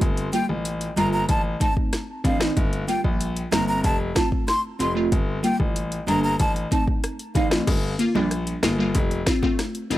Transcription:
0.01 G1, kick, closed hi-hat
0.17 closed hi-hat
0.33 G3 A#3 F4 G5, closed hi-hat
0.49 A1
0.65 closed hi-hat
0.81 closed hi-hat
0.96 G1 G3 A#3 F4 A#5, closed hi-hat
1.13 A#5
1.29 A1 A5, kick, closed hi-hat
1.60 A3 C4 D#4 A5, kick, closed hi-hat
1.77 kick
1.93 cross-stick, snare, closed hi-hat
2.24 A1 C4 D4 F5, kick, closed hi-hat
2.40 A3 C4 D#4, cross-stick, snare
2.57 G1, kick, closed hi-hat
2.73 closed hi-hat
2.88 G3 A#3 F4 G5, closed hi-hat
3.04 A#1, kick
3.21 closed hi-hat
3.37 closed hi-hat
3.52 G1 G3 A#3 C4 A#5, cross-stick, snare, closed hi-hat
3.68 A#5
3.84 F1 A5, kick, closed hi-hat
4.15 A3 C4 F4 A5, kick, cross-stick, snare, closed hi-hat
4.32 kick
4.48 C6, cross-stick, snare, closed hi-hat
4.79 F1 C4 F4 C6, closed hi-hat
4.95 A3 C4 F4
5.12 G1, kick, closed hi-hat
5.43 G3 A#3 F4 G5, closed hi-hat
5.60 A1, kick
5.76 closed hi-hat
5.92 closed hi-hat
6.07 G1 G3 A#3 D4 A#5, closed hi-hat
6.24 A#5
6.40 A1 A5, kick, closed hi-hat
6.56 closed hi-hat
6.71 A3 C4 D#4 A5, kick, closed hi-hat
6.88 kick
7.04 cross-stick, closed hi-hat
7.19 closed hi-hat
7.35 A1 C4 D#4 F5, kick, closed hi-hat
7.51 A3 C4 F4, cross-stick, snare
7.67 G1, kick, closed hi-hat, crash, high bongo
7.99 A#3 F4, closed hi-hat
8.15 A#1 G3 A#3 D4, high bongo
8.31 cross-stick, closed hi-hat
8.47 closed hi-hat
8.63 G1 A#3 F4, cross-stick, snare, closed hi-hat, high bongo
8.78 G3 A#3 F4
8.95 F1, kick, closed hi-hat, high bongo
9.11 closed hi-hat
9.26 C4 F4, kick, cross-stick, snare, closed hi-hat
9.42 A3 C4 F4, kick, high bongo
9.59 cross-stick, snare, closed hi-hat
9.75 closed hi-hat
9.90 F1 C4 F4, closed hi-hat, low bongo

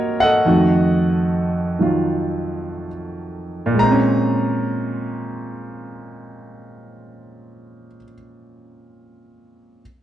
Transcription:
Already playing: C3 F#3 A#3 D#4 F#4 A#4 C5 C#5 D#5
0.20 A4 D#5 F#5
0.45 F2 D#3 A3 F#4
1.79 D#3 F#3 F4
3.66 A#2
3.75 G#3
3.79 C4 A#5
3.92 C#4

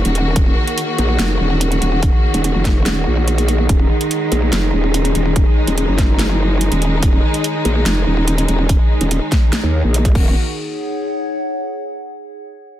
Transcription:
Already playing: D#3 A#3 D#4 F#4 G#4 C#5 F#5
0.05 D#1, closed hi-hat
0.15 closed hi-hat
0.36 D#1, kick, closed hi-hat
0.68 closed hi-hat
0.78 closed hi-hat
0.98 A#1, closed hi-hat
1.19 F1, snare, closed hi-hat
1.40 D#1
1.61 closed hi-hat
1.72 closed hi-hat
1.82 D#1, closed hi-hat
2.03 kick, closed hi-hat
2.34 D#1, closed hi-hat
2.44 closed hi-hat
2.55 F1
2.65 kick, snare, closed hi-hat
2.86 D#1, snare, closed hi-hat
3.07 A#1
3.28 closed hi-hat
3.38 closed hi-hat
3.48 closed hi-hat
3.69 D#1 G#3 D#4, kick, closed hi-hat
4.01 closed hi-hat
4.11 closed hi-hat
4.29 A#1 G#5, closed hi-hat
4.53 F1, snare, closed hi-hat
4.73 D#1
4.94 closed hi-hat
5.05 closed hi-hat
5.15 D#1, closed hi-hat
5.36 kick, closed hi-hat
5.67 D#1, closed hi-hat
5.78 closed hi-hat
5.88 F#1
5.98 kick, snare, closed hi-hat
6.19 snare, closed hi-hat
6.61 closed hi-hat
6.72 D#1, closed hi-hat
6.82 closed hi-hat
7.03 D#1, kick, closed hi-hat
7.34 closed hi-hat
7.44 closed hi-hat
7.65 A#1, closed hi-hat
7.86 F1, snare, closed hi-hat
8.07 D#1
8.28 closed hi-hat
8.38 closed hi-hat
8.48 D#1, closed hi-hat
8.69 kick, closed hi-hat
9.01 D#1, closed hi-hat
9.11 closed hi-hat
9.32 kick, snare, closed hi-hat
9.53 snare, closed hi-hat
9.63 D#2
9.84 A#1
9.94 closed hi-hat
10.05 kick, closed hi-hat
10.15 D#1 D#3 A#3 D#4 F#4, kick, crash
10.22 G#4
10.49 C#5
10.55 F#5

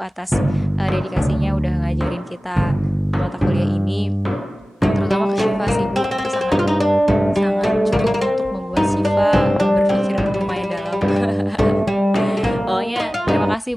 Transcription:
0.32 G1, darbuka dum, frame drum
0.88 darbuka tek, frame drum
1.16 D2, frame drum, darbuka dum
2.01 darbuka tek, frame drum
2.56 G1, frame drum, darbuka dum
3.13 darbuka tek, frame drum
3.41 G2, frame drum, darbuka dum
4.25 darbuka tek, frame drum
4.82 G2 A3, frame drum
5.10 G3
5.38 A3, frame drum
5.67 A#3, frame drum
5.96 C4
6.04 C4
6.11 C4
6.18 C4
6.25 C4
6.33 C4
6.41 C4
6.52 G2 D#4, frame drum
6.59 F4
6.67 D#4
6.80 D4
7.08 G2 A3, frame drum
7.36 G3
7.63 A3, frame drum
7.92 A#3, frame drum
7.99 A3
8.07 A#3
8.14 A#3
8.21 C4
8.77 G2 D#4, frame drum
9.05 D4
9.33 G2 C4, frame drum
9.60 G3 D4
9.89 C4, frame drum
10.18 G3, frame drum
10.26 G3
10.34 G3
10.41 G3
10.49 G3
10.56 G3
10.64 G3
10.71 G3
10.77 G3
10.86 G3
10.93 G3
11.01 G2 G3, frame drum
11.08 G3
11.16 G3
11.58 G2 A3, frame drum
11.87 G3
12.14 A3, frame drum
12.37 A3
12.43 A#3, frame drum
12.96 D#4 F4
13.14 F4
13.27 G2 D#4, frame drum

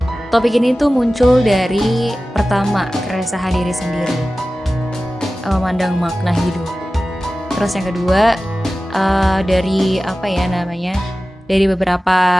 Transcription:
Already playing: E2 B2 E3 G#3 B3 E4 G#4 A#4 E5 F#5
0.01 kick
0.08 E3 B3 E4 G#4 E5 B5
0.36 D#3 E3 B3 E4 G#4 B5
0.64 E3 B3 E4 G#4 E5
0.78 B3 E4 G#4
0.92 E3 B3 E4 G#4
0.96 E5
1.07 B3 E4 G#4
1.22 B1 B2 D#3 F#3 B3 D#4 F#4 B4 D#5 F#5, kick, crash, tambourine
1.36 tambourine
1.50 A#2 D#3 F#3 B3 D#4 F#4 B4 D#5 F#5, closed hi-hat, tambourine
1.64 tambourine
1.78 B2 F#3 B3 D#4 F#4 B4 D#5 G#5, snare, clap, closed hi-hat, tambourine
1.96 closed hi-hat
2.06 C#3 F#3 B3 D#4 B4 D#5 A#5, closed hi-hat, tambourine
2.10 F#4
2.21 B3 D#4 F#4
2.35 B2 F#3 B3 D#4 B4 D#5 G#5, kick, closed hi-hat, tambourine
2.51 B3 D#4 F#4
2.64 B2 F#3 B3 D#4 F#4 B4 F#5 G#5, clap, closed hi-hat, tambourine
2.79 tambourine
2.92 F#2 B2 F#3 B3 D#4 F#4 D#5 F#5, snare, clap, closed hi-hat, tambourine
3.08 B3 D#4 F#4, closed hi-hat, tambourine
3.22 F#3 B3 D#4 F#4 B4 D#5, closed hi-hat
3.50 B1 B2 D#3 F#3 B3 D#4 F#4 B4 D#5 B5, kick, closed hi-hat, tambourine
3.65 tambourine
3.79 D#3 F#3 B3 D#4 F#4 B4 D#5, closed hi-hat, tambourine
3.95 tambourine
4.07 B2 F#3 B3 D#4 F#4 B4 D#5, snare, clap, closed hi-hat, tambourine
4.23 tambourine
4.35 D#3 F#3 B3 D#4 F#4 B4 C#5 B5, closed hi-hat, tambourine
4.51 B3 D#4 F#4
4.64 B2 F#3 B3 D#4 B4 D#5, kick, closed hi-hat, tambourine
4.81 B3 D#4 F#4
4.91 F#3 B3 D#4 B4 C#5, clap, closed hi-hat, tambourine
4.95 B3 D#4 F#4
5.08 tambourine
5.20 F#2 B2 F#3 B3 D#4 B4 D#5, snare, clap, closed hi-hat, tambourine
5.25 F#4
5.37 B3 D#4 F#4, closed hi-hat, tambourine
5.50 E2 E3 G#3 B3 E4 G#4 B4 E5, kick, closed hi-hat
5.54 G#4
5.79 B2 E3 B3 E4 G#4, closed hi-hat, tambourine
5.83 G#5
6.07 G#2 E3 G#3 B3 E4 G#4 B4 E5 G#5, closed hi-hat, tambourine
6.12 B2
6.23 tambourine
6.36 E2 E3 G#3 B3 E4 G#4 B4 D#5 A#5, snare, clap, closed hi-hat, tambourine
6.52 closed hi-hat
6.65 D#3 E3 G#3 B3 E4 G#4 B4 E5 B5, closed hi-hat
6.80 B3 E4 G#4
6.94 E2 E3 G#3 B3 E4 B4 A#5, kick, closed hi-hat, tambourine
7.08 B3 E4 G#4
7.21 D#3 E3 G#3 B3 E4 G#4 B4 B5, clap, closed hi-hat, tambourine
7.26 E5
7.38 tambourine
7.50 B1 E3 G#3 B3 E4 G#4 B4 F#5 C#6, snare, clap, closed hi-hat, tambourine
7.65 B3 E4 G#4, closed hi-hat, tambourine
7.80 E2 E3 G#3 B3 E4 G#4 B4 E5, closed hi-hat
7.95 snare
8.08 E2 E3 G#3 B3 E4 G#4 B4 E5 C#6, kick, closed hi-hat, tambourine
8.24 tambourine
8.36 G#2 E3 G#3 B3 E4 B4 E5, closed hi-hat, tambourine
8.40 G#4
8.65 E2 E3 G#3 B3 E4 G#4 B4 E5, snare, clap, closed hi-hat, tambourine
8.80 tambourine
8.92 E3 G#3 B3 E4 B4 E5 B5, closed hi-hat, tambourine
8.97 E4 G#4
9.09 B3 E4 G#4, kick
9.21 E2 G#3 B3 E4 B4, kick, closed hi-hat, tambourine
9.37 B3 E4 G#4
9.50 E3 G#3 B3 E4 B4 E5, kick, clap, closed hi-hat, tambourine
9.54 G#4
9.65 tambourine
9.79 B1 E3 G#3 B3 E4 G#4 B4 E5, snare, clap, closed hi-hat, tambourine
9.94 B3 E4 G#4, closed hi-hat, tambourine
10.06 E3 G#3 B3 E4 B4 E5, closed hi-hat
10.10 B3 E4 G#4
10.23 tambourine
10.35 B1 B2 D#3 F#3 D#4 B4 D#5 B5, kick, snare, clap, tambourine
10.39 B2 D#3 F#3 B3 D#4 F#4
10.92 B1 B2 D#3 F#3 B3 D#4 B4 D#5, kick, clap, crash, tambourine
10.97 F#4 B5

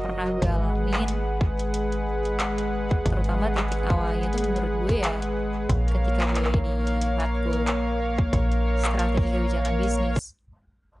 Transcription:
Already playing: F#1 F#3 F#4 A#4 D#5
0.42 G#1 G#3 G#4 B4 F#5, kick, closed hi-hat
0.93 clap
1.08 closed hi-hat
1.41 kick
1.59 closed hi-hat
1.74 closed hi-hat
1.92 closed hi-hat
2.25 closed hi-hat
2.40 clap, closed hi-hat
2.58 closed hi-hat
2.91 kick
3.06 G#1, kick, closed hi-hat
3.24 closed hi-hat
3.57 clap
3.72 closed hi-hat
3.90 kick
4.23 closed hi-hat
4.33 closed hi-hat
4.38 closed hi-hat
4.44 closed hi-hat
4.56 closed hi-hat
4.89 kick, closed hi-hat
5.04 clap, closed hi-hat
5.22 closed hi-hat
5.69 A#1 A#3 A#4 C#5 F5, kick, closed hi-hat
5.88 closed hi-hat
6.21 clap
6.28 clap
6.35 clap, closed hi-hat
6.45 clap
6.54 kick
6.87 closed hi-hat
7.01 closed hi-hat
7.20 closed hi-hat
7.53 closed hi-hat
7.67 clap, closed hi-hat
8.19 kick
8.33 A#1, kick, closed hi-hat
8.52 closed hi-hat
8.85 clap
8.99 closed hi-hat
9.17 kick
9.65 closed hi-hat
9.83 closed hi-hat

